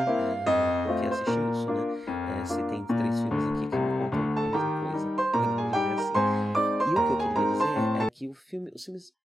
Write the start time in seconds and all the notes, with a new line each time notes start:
Already playing: F5
0.07 A#3 C4 E4
0.46 F2 D#5
0.87 A3 C4 F4
1.11 C5
1.27 A#2 A#4
1.68 A#3 D4 F4
2.07 F2
2.49 A#3 D4 F4
2.89 A#2
3.31 D2 D3
3.72 C2 C3
4.12 D2 D3
4.37 A4 A5
4.53 D#3 G4 A#4 G5 A#5
4.93 G3 D#4
5.18 C5 C6
5.34 A#2 A#4 A#5
5.58 G#4 G#5
5.73 G3 D#4 G4 G5
5.98 A#4 A#5
6.14 G#2 C4 C5 G#5 C6
6.55 G#3 C4 D#4 D5 D6
6.80 C5 C6
6.96 D#2 A#4 A#5
7.19 G#4 G#5
7.36 G#3 C4 D#4 A#4 A#5
7.60 C5 A5 C6
7.76 A2 C4
8.00 A4 A5